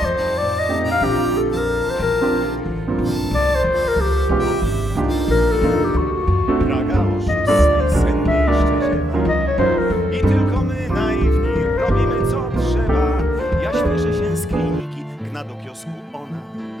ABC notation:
X:1
M:3/4
L:1/16
Q:"Swing" 1/4=182
K:Bb
V:1 name="Clarinet"
c4 d2 e4 f2 | G4 A2 B4 c2 | B8 z4 | z4 d2 c4 B2 |
G8- G2 z2 | z4 B2 A4 G2 | ^F8- F2 z2 | z4 e2 d4 c2 |
z4 =e2 d4 ^c2 | z4 e2 _d2 c2 B2 | A8 z4 | G4 A2 B4 c2 |
G6 z6 | A4 B2 c3- c/2 _d/2 =d2 | ^G6 z6 |]
V:2 name="Grand piano"
z8 [A,CEG]2 z2 | [CDFG]8- [CDFG]2 z2 | z2 [CDFG]2 z6 [G,,B,CFB]2- | [G,,B,CFB]4 z8 |
z4 [_A,_C_DFG]2 z6 | [B,DEFG]6 z2 [B,DEFB]2 z2 | z6 [A,CD^FA]6 | [G,B,DFA]2 z4 [G,B,DFA]2 z4 |
[_A,^CD^FB]6 [A,B,DFB]6 | z2 [_G,_DEFB]2 z4 [G,DEFB]2 z2 | z4 [G,CDEA]2 z6 | [G,CDF]8- [G,CDF]2 z2 |
[^A,=B,^DF]6 z2 [A,B,DF]2 z2 | [B,DEG]2 z8 [B,_CD_c]2 | z8 [^A,=B,D^G]2 z2 |]
V:3 name="Upright bass" clef=bass
F,,12 | B,,,8- B,,,2 z2 | B,,,8 A,,,4 | B,,,4 C,,4 D,,2 z2 |
_D,,4 _C,,2 z2 _A,,,4 | C,,4 B,,,4 F,,4 | D,,4 ^F,,2 z2 A,,4 | G,,4 F,,4 D,,4 |
B,,,4 ^C,,4 D,,4 | E,,4 _D,,4 _G,,2 z2 | F,,4 G,,4 F,,4 | B,,,4 C,,2 z2 F,,,2 z2 |
G,,,2 z2 ^A,,,4 =B,,,4 | C,,4 D,,4 E,,4 | =E,,4 _G,,4 E,,4 |]